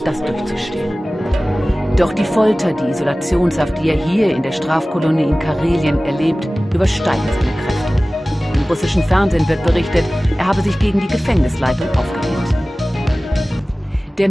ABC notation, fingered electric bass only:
X:1
M:4/4
L:1/16
Q:1/4=106
K:Abdor
V:1 name="Fingered electric bass" clef=bass
z16 | z16 | z16 | A,,2 A,,, z A,, z A,,, A,,, A,, z A,,,2 A,, z A,,, A,,, |
A,,2 A,,, z A,, z A,,, A,,, A,, z A,,,2 A,, z E,, B,,, | E,,2 B,,, z E,, z B,,, B,,, E,, z B,,,2 E,, z B,,, B,,, |]